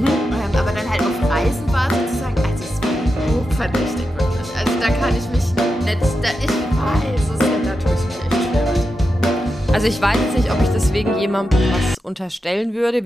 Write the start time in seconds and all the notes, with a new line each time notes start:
Already playing: D#2 D#3 G#3 C4 G#4
0.07 C4 D#4 G#4 C5 D#5 G#5, finger snap, snare, closed hi-hat
0.30 C2 F5, open hi-hat
0.42 E1
0.53 F1 F3 A3 C4 F4 A4 C5, kick, closed hi-hat
0.66 closed hi-hat
0.78 closed hi-hat
0.88 F1
0.99 F4 A4 C5 F5, finger snap, snare, closed hi-hat
1.10 muted fingered electric bass stroke, snare
1.20 A#1 D3 F3 A#3 D4 F4 A#4 D5, kick, closed hi-hat
1.33 F4 A#4 D5 F5, snare, closed hi-hat
1.45 A#2, kick, closed hi-hat
1.68 F2 D5 A#5, kick, closed hi-hat
1.90 F4 A#4 D5 F5 G5, finger snap, snare, closed hi-hat
2.13 D2 G#4 F5, closed hi-hat
2.25 G1
2.36 G#1 D#3 G#3 C4 D#4 G#4 C5, kick, closed hi-hat
2.61 closed hi-hat
2.70 G#1
2.82 D#4 G#4 C5 D#5, finger snap, snare, closed hi-hat
2.94 muted fingered electric bass stroke, snare
3.06 C2, kick, closed hi-hat
3.16 D#4 G#4 C5 D#5, snare
3.28 D#2, kick, closed hi-hat
3.51 kick, closed hi-hat
3.62 C2
3.73 G#1 C4 D#4 G#4 C5 D#5, finger snap, snare, closed hi-hat
3.96 E1, closed hi-hat
4.18 F1 F3 A3 C4 F4 A4 C5, kick, closed hi-hat
4.31 closed hi-hat
4.44 closed hi-hat
4.54 F1
4.66 F4 A4 C5 F5, finger snap, snare, closed hi-hat
4.78 muted fingered electric bass stroke
4.87 A#1 D3 A#3 D4 F4 A#4 D5, kick, closed hi-hat
5.01 F4 A#4 D5 F5, snare, closed hi-hat
5.11 A#2, kick, closed hi-hat
5.34 F2, kick, closed hi-hat
5.57 A#2 D4 F4 A#4 D5 F5, finger snap, snare, closed hi-hat
5.80 F2, closed hi-hat
6.01 G#1 D#3 G#3 C4 D#4 G#4 C5, kick, closed hi-hat
6.27 closed hi-hat
6.38 G#1
6.48 D#4 G#4 C5 D#5, finger snap, snare, closed hi-hat
6.61 muted fingered electric bass stroke
6.71 D#2 C6, kick, closed hi-hat
6.83 D#4 G#4 C5 D#5 G#5, snare
6.94 G#2 F5, kick, closed hi-hat
7.17 D#2, kick, closed hi-hat
7.40 C4 D#4 G#4 C5 D#5, finger snap, snare, closed hi-hat
7.63 C2, closed hi-hat
7.75 E1
7.85 F1 F3 A3 C4 F4 A4 C5, kick, closed hi-hat
7.98 closed hi-hat
8.10 closed hi-hat
8.21 F1
8.31 F4 A4 C5 F5, finger snap, snare, closed hi-hat
8.44 muted fingered electric bass stroke, snare
8.53 A#1 D3 A#3 D4 F4 A#4 D5, kick, closed hi-hat
8.66 F4 A#4 D5 F5, closed hi-hat
8.75 A#2, kick, closed hi-hat
8.99 F2, kick, closed hi-hat
9.23 D4 F4 A#4 D5 F5, finger snap, snare, closed hi-hat
9.45 D2, open hi-hat
9.57 G1
9.68 G#1 D#3 G#3 C4 D#4 G#4 C5, kick, closed hi-hat
9.79 closed hi-hat
9.91 closed hi-hat
10.03 G#1
10.14 D#4 G#4 C5 D#5, finger snap, snare, closed hi-hat
10.26 snare
10.37 C2, kick, closed hi-hat
10.49 D#2 D#4 G#4 C5 D#5, snare, closed hi-hat
10.59 F#2 E3 A#3 C#4 E4 F#4 A#4, kick, closed hi-hat
10.82 C#2, kick, closed hi-hat
11.05 C#4 E4 F#4 A#4 E5
11.51 B1 D#3 F#3 B3 D#4 F#4 B4, kick, crash
11.62 ride
11.74 F#1, ride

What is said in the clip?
Ähm, aber dann halt auf Reisen war sozusagen, also es war dann hochverdächtig, wirklich. Also da kann ich mich nicht, da, ich weiß es nicht, da tue ich mich echt schwer mit. Also ich weiß jetzt nicht, ob ich deswegen jemandem was unterstellen würde.